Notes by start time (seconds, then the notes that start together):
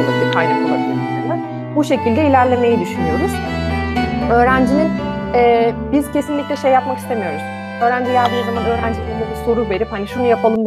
Already playing: B2 D#4 B4 B5
0.40 C3 E4 A4 A5
0.66 F#4 F#5
0.91 B2 E4 G4 G5
1.43 B2 D#4
1.94 F#2 D4 A4 A5
2.20 D4
2.33 C5 C6
2.45 G2 B3 B4 B5
2.70 B3 A4 A5
2.95 E2 B3 G4 G5
3.20 B3
3.33 F#4 F#5
3.45 E2 B3 E4 E5
3.70 B3 G4 G5
3.95 D2 B3 F#4 F#5
4.21 B3 D4 D5
4.46 C2 G3 E4 E5
4.72 G3
4.98 D2 G3 D4 D5
5.23 G3
5.50 D2 B3
5.76 A3
6.02 G2 D4 D5 B5
6.27 E5
6.53 D5
6.79 B4 A5
7.04 E4 C5 G5
7.80 F#5
8.04 G2 G4 D5 B5
8.55 E2 G4 E5 G5
8.80 C5
9.05 D2 A4 D5 F#5
9.58 A4
9.84 D5
10.10 G2 B4 G5
10.36 B4